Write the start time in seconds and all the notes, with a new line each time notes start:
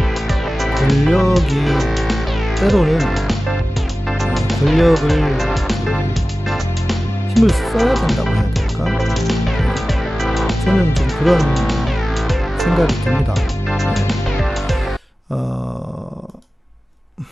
Already playing: A1 C3 A3 G4
0.00 C4 E4 G4 B4
0.16 closed hi-hat
0.29 A1 C4 E4 G4 B4 D5, kick, closed hi-hat
0.47 D5
0.59 C4 E4 G4 B4, shaker
0.77 closed hi-hat
0.89 A1, snare, closed hi-hat
1.06 C4 E4 G4 B4
1.36 A1, kick, closed hi-hat
1.50 closed hi-hat
1.66 C4 E4 G4 B4, snare
1.80 snare, shaker
1.97 closed hi-hat
2.10 snare, closed hi-hat
2.27 A1
2.57 closed hi-hat
2.69 G1 C3 G3 C4 D4 F4 A4 C5, kick, closed hi-hat
2.99 C4 D4 F4 A4, shaker
3.16 A4, closed hi-hat
3.30 G1, snare
3.46 C4 D4 F4 A4 C5
3.59 kick
3.76 F1, kick, closed hi-hat
3.89 G1, closed hi-hat
4.07 C4 D4 F4 A4
4.19 C4 D4 F4 A4, shaker
4.36 G1, closed hi-hat
4.50 snare, closed hi-hat
4.67 G1
4.79 C4 D4 F4 A4 D5, kick
4.96 closed hi-hat
5.09 G1 C4 D4 F4 A4 C5, kick, closed hi-hat
5.26 C5
5.40 C4 D4 F4 A4, shaker
5.56 kick, closed hi-hat
5.69 G1, snare, closed hi-hat
5.86 C4 D4 F4 A4
6.16 G1, kick, closed hi-hat
6.29 closed hi-hat
6.46 C4 D4 F4 A4, snare
6.59 F1, snare, shaker
6.77 closed hi-hat
6.89 snare, closed hi-hat
7.05 G2
7.36 C2, snare, closed hi-hat
7.49 A1 C3 A3 C4 E4 G4 B4 C5, kick, closed hi-hat
7.79 C4 E4 G4 A4 B4, shaker
7.95 A4, closed hi-hat
8.09 A1, snare, closed hi-hat
8.26 C4 E4 G4 B4
8.39 kick
8.56 G1, kick, closed hi-hat
8.69 A1, closed hi-hat
8.86 C4 E4 G4 B4
8.99 C4 E4 G4 B4 C5, shaker
9.05 shaker
9.09 shaker
9.16 A1 C5, closed hi-hat, shaker
9.19 shaker
9.25 shaker
9.30 snare, closed hi-hat
9.47 A1
9.59 C4 E4 G4 B4, kick
9.77 closed hi-hat
9.89 A1 C4 E4 G4 B4 D5, kick, closed hi-hat
10.06 D5
10.19 C4 E4 G4 B4, shaker
10.37 closed hi-hat
10.49 A1, snare, closed hi-hat
10.66 C4 E4 G4 B4
10.96 A1, kick, closed hi-hat
11.09 closed hi-hat
11.26 C4 E4 G4 B4, snare
11.39 snare, shaker
11.56 closed hi-hat
11.70 snare, closed hi-hat
11.87 A1
12.17 closed hi-hat
12.29 G1 G3 C4 D4 F4 A4 C5, kick, closed hi-hat
12.59 C4 D4 F4 A4, shaker
12.77 A4
12.89 G1, snare, closed hi-hat
13.06 C4 D4 F4 A4 C5
13.19 kick
13.36 F1, kick, closed hi-hat
13.49 G1, closed hi-hat
13.66 C4 D4 F4 A4
13.79 C4 D4 F4 A4, shaker
13.96 G1, closed hi-hat
14.10 snare, closed hi-hat
14.26 G1
14.39 C4 D4 F4 A4 D5, kick
14.56 closed hi-hat
14.69 G1 C4 D4 F4 A4 C5, kick, closed hi-hat
14.87 C5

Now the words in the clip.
권력이 때로는 어, 권력을 그 힘을 써야 된다고 해야 될까? 예. 저는 좀 그런 생각이 듭니다. 예. 어,